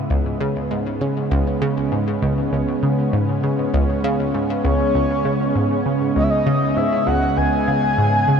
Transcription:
Already playing: C#3 G#3 B3
0.10 C#2 C#4
0.40 C#3
0.71 G#2
1.01 C#3
1.31 C#2
1.62 C#3
1.92 G#2
2.22 C#2
2.53 C#2
2.83 C#3
3.13 G#2
3.43 C#3
3.74 C#2
4.04 C#3
4.34 G#2
4.64 C#2 C#5
4.95 C#2
5.25 C#3
5.55 G#2
5.86 C#3
6.16 C#2 D#5
6.23 E5
6.30 D#5
6.46 C#3
6.77 G#2 E5
7.07 C#2 F#5
7.37 C#2 G#5
7.68 C#3
7.98 G#2
8.28 C#3

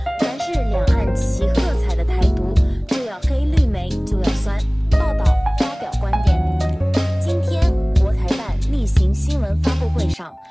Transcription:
Already playing: C3 C#3 G#3
0.06 F5
0.19 D#5, snare, closed hi-hat
0.40 F5
0.53 G#1, shaker
0.73 C#5
0.87 G1 F3 A#3 C#4 A#4, kick, closed hi-hat
1.07 C5
1.21 shaker
1.41 A#1 C#5
1.55 A#4, snare, closed hi-hat
1.75 G#4
1.90 shaker
2.08 F#4
2.20 F#1 G#3 A#3 E4, kick, closed hi-hat
2.56 kick, closed hi-hat, shaker
2.89 snare, closed hi-hat
3.22 C2, shaker
3.57 F1, kick, closed hi-hat
3.90 G#3 C4 D#4, closed hi-hat, shaker
4.11 G#1
4.24 snare, closed hi-hat
4.59 shaker
4.91 G#3 C4 D#4 D#5, kick, closed hi-hat
5.25 F#5, kick, shaker
5.46 G#5
5.58 F5, snare, closed hi-hat
5.80 F#5
5.93 A#1, shaker
6.13 G#5
6.26 D#2 F3 F#3 C#4 F#5, kick, closed hi-hat
6.60 D#5, closed hi-hat, shaker
6.80 F#2 C#5
6.94 D#5, snare, closed hi-hat
7.28 C#5, shaker
7.47 C5
7.61 G#1 A3 C4 F#4, kick, closed hi-hat
7.96 A1, kick, closed hi-hat, shaker
8.28 snare, closed hi-hat
8.48 F#1
8.62 G#1, shaker
8.96 C#2, kick, closed hi-hat
9.30 closed hi-hat, shaker
9.49 D#2
9.64 snare, closed hi-hat
9.97 F3 C4 D#4, shaker

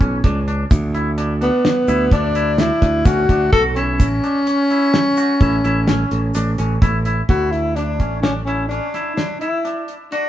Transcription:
Already playing: C#4
0.01 B1 C#4, kick, closed hi-hat
0.24 C#2 D4, kick, closed hi-hat
0.48 D4, closed hi-hat
0.71 D2, kick, closed hi-hat, shaker
0.95 E4, closed hi-hat
1.18 D4, closed hi-hat
1.41 B3 D4, closed hi-hat
1.65 snare, closed hi-hat
1.88 D2 E4, closed hi-hat, shaker
2.11 D2 D4, kick, closed hi-hat, shaker
2.35 E4, closed hi-hat
2.58 D4 E4, snare, closed hi-hat, shaker
2.82 D2, kick, snare, closed hi-hat, shaker
3.05 D2 C#4 F#4, kick, closed hi-hat, shaker
3.29 D2 D4, kick, closed hi-hat
3.52 B1 F#4 A4, kick, closed hi-hat
3.76 C#4 E4, closed hi-hat
4.00 A1, kick, closed hi-hat, shaker
4.23 D4, closed hi-hat, shaker
4.47 C#4, closed hi-hat, shaker
4.70 E4, closed hi-hat
4.94 snare, closed hi-hat
5.17 F#4, closed hi-hat, shaker
5.41 A1 E4, kick, closed hi-hat, shaker
5.64 A1 E4, closed hi-hat
5.88 C#4, snare, closed hi-hat, shaker
6.11 A1, closed hi-hat
6.34 A1 D4, closed hi-hat, shaker
6.58 A1 C#4, closed hi-hat, shaker
6.82 A1 E4, kick, snare, closed hi-hat, shaker
7.05 E4, closed hi-hat
7.29 D2 E4 F#4, kick, closed hi-hat
7.52 E4, closed hi-hat
7.75 D4, closed hi-hat
8.00 A1 C#4, kick, closed hi-hat
8.22 C#4 D4, snare, closed hi-hat
8.46 C#4 E4, closed hi-hat
8.68 C#4 D4, closed hi-hat
8.94 E4, snare, closed hi-hat
9.16 D4, snare, closed hi-hat
9.40 E4, closed hi-hat
9.65 D4, closed hi-hat
9.88 closed hi-hat
10.12 D4 F#4, closed hi-hat

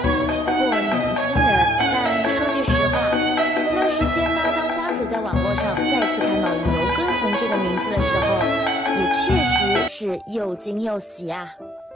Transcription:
0.03 B3 D#4 F#4 C#5, bodhran
0.29 D#5, bodhran
0.46 B3 D#4 F#4 F#5, bodhran
0.72 E5, bodhran
0.91 B2 D#5, bodhran
1.04 bodhran
1.16 C#5, bodhran
1.35 A2 G#5, bodhran
1.61 bodhran
1.79 A3 C#4 E4 F#5, bodhran
2.05 E5, bodhran
2.24 A3 C#4 E4 C#5, bodhran
2.37 bodhran
2.49 bodhran
2.68 B2 C#5, bodhran
2.74 C#5
2.80 C#5
2.93 D#5, bodhran
3.12 B3 D#4 F#4 F#5, bodhran
3.37 E5, bodhran
3.51 E5
3.56 B3 D#4 F#4 D#5, bodhran
3.70 bodhran
3.82 bodhran
3.99 E2 E5, bodhran
4.26 bodhran
4.43 B3 E4 G#4, bodhran
4.70 bodhran
4.88 B3 E4 G#4, bodhran
5.02 bodhran
5.14 bodhran
5.32 B2 C#5, bodhran
5.58 D#5, bodhran
5.77 B3 D#4 F#4 F#5, bodhran
6.01 E5, bodhran
6.20 B3 D#4 F#4 D#5, bodhran
6.34 bodhran
6.46 C#5, bodhran
6.65 E2 B4, bodhran
6.89 bodhran
7.08 B3 E4 G#4 B4, bodhran
7.33 C#5, bodhran
7.52 B3 E4 G#4 B4, bodhran
7.65 bodhran
7.77 bodhran
7.97 A2 C#5, bodhran
8.22 D#5, bodhran
8.41 C#4 E4 A4 E5, bodhran
8.67 F#5, bodhran
8.86 C#4 E4 A4 G#5, bodhran
8.99 bodhran
9.11 bodhran
9.29 B2 F#5, bodhran
9.56 bodhran
9.74 B3 E4 F#4 E5, bodhran

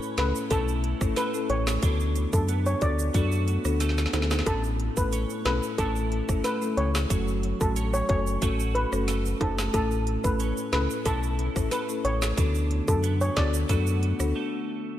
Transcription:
Already playing: A2 A3 C#4
0.02 shaker
0.18 C#2 A3 C#4 E4 A4 B4, snare, closed hi-hat
0.35 shaker
0.51 B1 A3 C#4 E4 A4, kick, closed hi-hat, shaker
0.68 shaker
0.84 closed hi-hat
1.01 A1 A3 C#4 E4 A4, kick, cross-stick, shaker
1.16 A3 B4, snare, closed hi-hat, shaker
1.34 A3 C#4 E4 A4, shaker
1.50 A1 C#5, closed hi-hat
1.67 snare, shaker
1.82 D2 D3 B3 D4 F#4 A4, kick, closed hi-hat, shaker
2.00 shaker
2.16 closed hi-hat, shaker
2.33 F#2 B3 D4 F#4 A4, kick, shaker
2.48 B3, closed hi-hat, shaker
2.66 C#5, shaker
2.81 D2 B3 D4 F#4 A4 D5, kick, closed hi-hat, shaker
2.99 shaker
3.14 F#2 A3 B3 D4 F#4 A4, kick, closed hi-hat, shaker
3.32 shaker
3.48 closed hi-hat, shaker
3.65 D2 B3 D4 F#4 A4, cross-stick, shaker
3.80 A3, snare, closed hi-hat, shaker
3.89 snare
3.98 snare, shaker
4.06 snare
4.13 D2 B3 D4 F#4 A4, snare, closed hi-hat, high timbale, shaker
4.22 snare
4.31 snare, high timbale, shaker
4.39 snare
4.46 A1 A2 A3 C#4 E4 A4, kick, closed hi-hat, shaker
4.64 shaker
4.80 closed hi-hat
4.97 A1 A3 C#4 E4 A4 B4, kick, shaker
5.12 C#4, closed hi-hat, shaker
5.30 shaker
5.45 B1 A3 C#4 E4 A4 B4, snare, closed hi-hat
5.63 shaker
5.78 A1 A3 C#4 E4 A4, kick, closed hi-hat, shaker
5.96 shaker
6.12 closed hi-hat
6.29 G#1 A3 C#4 E4 A4, kick, cross-stick, shaker
6.44 A3 B4, snare, closed hi-hat, shaker
6.62 A3 C#4 E4 A4, shaker
6.77 C#2 C#5, closed hi-hat
6.95 snare, shaker
7.10 F#1 F#3 A3 C#4 F#4 A4, kick, closed hi-hat, shaker
7.28 shaker
7.43 closed hi-hat
7.60 A1 A3 C#4 F#4 A4, kick, shaker
7.76 C#4, closed hi-hat, shaker
7.94 C#5, shaker
8.09 F#1 A3 C#4 F#4 A4 C#5, kick, closed hi-hat
8.27 shaker
8.42 A1 A3 C#4 F#4 A4, kick, closed hi-hat, shaker
8.60 shaker
8.75 B4, closed hi-hat
8.92 F#1 A3 C#4 F#4 A4, cross-stick, shaker
9.08 A3, snare, closed hi-hat, shaker
9.25 shaker
9.40 F#1 A3 C#4 F#4 A4, kick, closed hi-hat, high timbale
9.58 snare, shaker
9.73 A1 A2 A3 C#4 E4 A4, kick, closed hi-hat, shaker
9.91 shaker
10.07 closed hi-hat
10.24 A1 A3 C#4 E4 A4 B4, kick, shaker
10.40 C#4, closed hi-hat, shaker
10.57 shaker
10.73 C#2 A3 C#4 E4 A4 B4, snare, closed hi-hat
10.90 shaker
11.05 B1 A3 C#4 E4 A4, kick, closed hi-hat, shaker
11.23 shaker
11.39 closed hi-hat
11.56 A1 A3 C#4 E4 A4, kick, cross-stick, shaker
11.71 A3 B4, snare, closed hi-hat, shaker
11.89 A3 C#4 E4 A4, shaker
12.05 A1 C#5, closed hi-hat
12.22 snare, shaker
12.37 D2 D3 B3 D4 F#4 A4, kick, closed hi-hat, shaker
12.55 shaker
12.71 closed hi-hat
12.88 F#2 B3 D4 F#4 A4, kick, shaker
13.03 B3, closed hi-hat, shaker
13.21 C#5, shaker
13.36 D2 B3 D4 F#4 A4 D5, kick, snare, closed hi-hat
13.54 shaker
13.69 F#2 A3 B3 D4 F#4 A4, kick, closed hi-hat, shaker
13.87 shaker
14.03 closed hi-hat
14.19 D2 B3 D4 F#4 A4, cross-stick, shaker
14.36 A3

